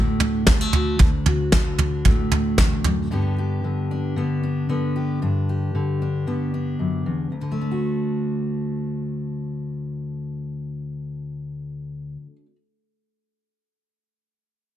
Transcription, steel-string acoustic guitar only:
0.00 0.98 D2 medium
0.00 0.47 A2 soft
0.00 0.45 D3 medium
0.00 0.46 A3 soft
0.00 0.21 D4 soft
0.00 0.73 F#4 soft
0.22 1.00 D4 soft
0.46 1.52 D3 soft
0.46 0.61 G3 soft
0.61 1.00 A3 soft
0.75 0.97 F#4 soft
1.00 2.58 D2 medium
1.00 1.80 D4 soft
1.28 3.08 F#4 soft
1.54 3.10 D3 medium
1.80 2.32 D4 soft
2.06 3.11 A2 medium
2.06 3.12 A3 soft
2.33 3.12 D4 soft
2.85 3.10 F#2 soft
3.11 5.18 G2 medium
3.11 3.63 D3 soft
3.11 4.17 B3 soft
3.11 3.91 D4 soft
3.11 3.38 G4 medium
3.38 4.95 G4 soft
3.64 4.15 D3 medium
3.91 4.43 D4 soft
4.16 4.68 D3 soft
4.16 4.68 B3 soft
4.43 5.22 D4 soft
4.69 5.74 D3 soft
4.69 5.19 B3 soft
4.96 5.19 G4 soft
5.22 6.79 G2 soft
5.22 6.01 D4 soft
5.49 7.30 G4 soft
5.75 6.26 D3 soft
6.02 6.53 D4 soft
6.27 7.29 D3 soft
6.27 7.30 B3 soft
6.54 7.30 D4 soft
6.79 7.06 F#2 soft
7.06 7.31 E2 soft
7.32 12.16 D2 soft
7.41 12.25 D3 soft
7.51 12.36 A3 soft
7.61 12.45 D4 soft
7.71 12.55 F#4 soft

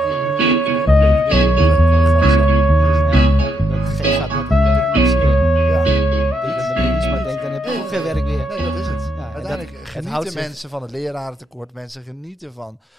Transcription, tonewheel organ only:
0.22 0.30 C#3 medium
0.40 0.52 E3 medium
0.40 0.52 B3 medium
0.40 0.52 C#4 medium
0.67 0.75 C#3 medium
1.13 1.21 C#3 medium
1.31 1.43 E3 medium
1.31 1.43 B3 medium
1.31 1.43 C#4 medium
1.58 1.66 C#3 medium
2.04 2.12 C#3 medium
2.22 2.34 E3 medium
2.22 2.34 B3 medium
2.22 2.34 C#4 medium
2.49 2.57 C#3 medium
2.94 3.02 C#3 medium
3.13 3.24 E3 medium
3.13 3.25 B3 medium
3.13 3.25 C#4 medium
3.40 3.48 C#3 medium
3.85 3.93 C#3 medium
4.04 4.16 E3 medium
4.04 4.16 B3 medium
4.04 4.16 C#4 medium
4.31 4.39 C#3 medium
4.76 4.84 C#3 medium
4.95 5.06 E3 medium
4.95 5.07 B3 medium
4.95 5.07 C#4 medium
5.22 5.30 C#3 medium
5.67 5.75 C#3 medium
5.85 5.97 E3 medium
5.85 5.97 B3 medium
5.85 5.97 C#4 medium
6.12 6.20 C#3 medium
6.58 6.66 C#3 medium
6.77 6.88 E3 medium
6.77 6.88 B3 medium
6.77 6.88 C#4 medium
7.03 7.11 C#3 medium
7.48 7.57 C#3 medium
7.67 7.79 E3 medium
7.67 7.79 B3 medium
7.67 7.79 C#4 medium
7.94 8.02 C#3 medium
8.39 8.47 C#3 medium
8.57 8.69 E3 medium
8.57 8.69 B3 medium
8.57 8.70 C#4 medium
8.85 8.93 C#3 medium
9.30 9.38 C#3 medium
9.48 9.60 E3 medium
9.48 9.60 B3 medium
9.48 9.60 C#4 medium
9.75 9.84 C#3 medium
10.21 10.29 C#3 soft
10.39 10.51 E3 medium
10.39 10.51 B3 medium
10.39 10.52 C#4 medium
10.67 10.75 C#3 medium
11.12 11.20 C#3 medium
11.31 11.42 E3 medium
11.31 11.43 B3 medium
11.31 11.43 C#4 medium
11.58 11.66 C#3 medium

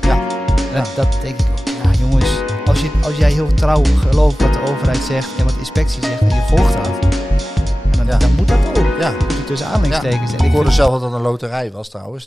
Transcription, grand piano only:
0.03 2.17 F#3 medium
0.03 2.18 A#3 medium
0.03 2.18 C#4 medium
0.03 2.18 F4 medium
0.03 2.18 A#4 medium
2.21 4.35 G#3 medium
2.21 4.36 B3 medium
2.21 4.36 D#4 medium
2.21 4.36 F#4 medium
2.21 4.37 B4 medium
4.40 6.54 G#3 medium
4.40 6.54 B3 medium
4.40 6.54 D#4 medium
4.40 6.55 F#4 medium
4.40 6.55 A#4 medium
6.04 6.29 D#5 medium
6.31 6.56 G#5 medium
6.57 8.45 F#3 medium
6.57 8.45 A#3 medium
6.57 8.45 C#4 medium
6.57 8.46 F4 medium
6.57 8.46 A#4 medium
8.49 8.76 F#3 medium
8.49 8.76 A#3 medium
8.49 8.76 C#4 medium
8.49 8.76 F4 medium
8.49 8.76 G#4 medium
8.76 10.88 G#3 medium
8.76 10.88 B3 medium
8.76 10.88 D#4 medium
8.76 10.88 F#4 medium
8.76 8.85 A#4 medium
8.85 10.88 B4 medium
10.13 10.38 G#5 medium
10.40 10.65 F#5 medium
10.68 10.88 F#5 medium

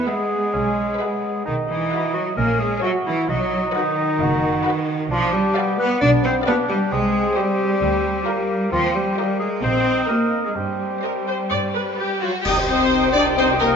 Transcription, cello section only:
0.08 1.46 G#3 medium
1.46 1.54 D#3 medium
1.69 2.14 E3 medium
2.14 2.37 F#3 medium
2.37 2.59 A#3 loud
2.60 2.83 G#3 loud
2.83 2.91 F#3 loud
3.06 3.29 E3 loud
3.29 3.74 F#3 loud
3.74 5.08 D#3 loud
5.11 5.33 F3 loud
5.33 5.79 G3 loud
5.78 6.01 B3 loud
6.01 6.09 D4 loud
6.24 6.32 C4 loud
6.47 6.55 B3 loud
6.69 6.77 G3 loud
6.92 7.36 G#3 loud
7.37 8.72 G3 medium
8.72 8.94 F3 loud
8.95 9.40 G3 loud
9.40 9.63 G#3 medium
9.63 10.09 C4 loud
10.10 10.45 A#3 medium
10.45 10.50 G#3 medium
10.56 12.18 G3 medium
12.45 13.75 C3 medium

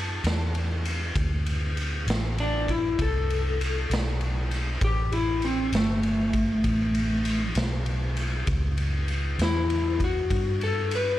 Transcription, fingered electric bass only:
0.00 0.21 F#2 medium
0.24 1.13 E2 medium
1.16 2.04 D2 medium
2.07 2.95 A1 medium
2.99 3.87 C2 medium
3.90 4.79 B1 medium
4.82 5.70 A1 medium
5.72 6.61 G1 medium
6.64 7.53 A1 medium
7.56 8.45 B1 medium
8.47 9.36 C#2 medium
9.38 10.27 E2 medium
10.31 11.19 G2 medium

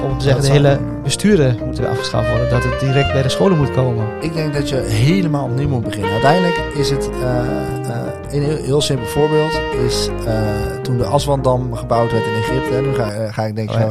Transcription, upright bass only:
0.10 0.37 A#1 loud
0.38 0.64 A#1 medium
0.66 1.28 A#1 loud
1.30 1.48 A#1 medium
1.58 1.85 C2 loud
1.86 2.12 C2 medium
2.13 2.75 C2 medium
2.78 2.96 D#2 medium
3.04 3.31 F2 loud
3.33 3.60 F2 medium
3.60 4.22 F2 medium
4.25 4.43 F2 medium
4.54 4.80 A#1 loud
4.81 5.08 A#1 medium
5.09 5.45 A#1 medium
5.46 5.63 G#2 medium
5.64 5.81 G2 medium
5.83 6.00 F2 loud
6.01 6.18 D#2 loud
6.19 6.55 D#3 medium
6.57 6.75 A#1 medium
6.75 7.46 G#1 loud
7.49 7.67 C2 medium
7.68 8.03 C3 loud
8.04 8.22 F2 medium
8.23 8.94 A#1 loud
8.97 9.15 D#2 loud
9.16 9.51 D#3 loud
9.52 9.70 A#1 medium
9.72 10.42 G#1 medium
10.45 10.63 C2 medium
10.64 10.99 C3 loud
11.00 11.17 G2 medium
11.18 11.89 A#1 loud
11.92 12.10 D#2 medium
12.10 12.46 D#3 medium
12.47 12.65 A#1 medium
12.66 13.09 G#1 medium

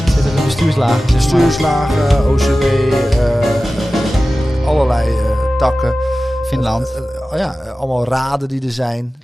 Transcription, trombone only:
0.09 0.46 C4 medium
0.50 0.58 D#4 medium
0.59 0.87 D#4 medium
0.88 0.97 F4 loud
1.08 1.37 G4 medium
1.39 1.59 G4 loud
1.60 1.92 G4 loud
1.90 3.63 G#4 loud
4.15 8.33 C5 loud

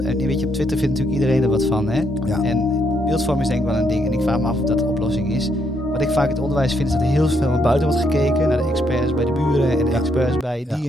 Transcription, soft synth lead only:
0.00 0.12 C5 medium
0.11 0.95 A#4 medium
1.24 2.05 G4 loud
2.37 3.52 F5 loud
3.50 4.08 D#5 loud
4.07 4.65 C5 medium
4.63 5.48 D5 medium
5.76 6.57 D#5 loud
6.90 8.04 F5 loud
8.03 8.61 D#5 loud
8.60 9.18 C5 loud
9.16 10.01 A#4 medium
10.29 10.41 F#4 loud

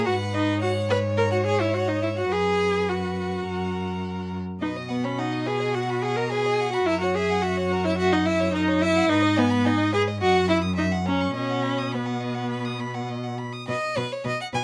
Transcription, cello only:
0.07 2.31 G#2 medium
2.31 3.45 F#2 soft
3.47 4.40 F#2 soft
4.61 6.83 B2 soft
6.86 9.06 F#2 medium
9.10 10.23 G#2 medium
10.21 11.36 F#2 medium
11.36 13.45 B2 medium
13.68 13.76 B2 medium
13.97 14.05 B2 medium
14.25 14.33 B2 medium
14.53 14.61 B2 medium

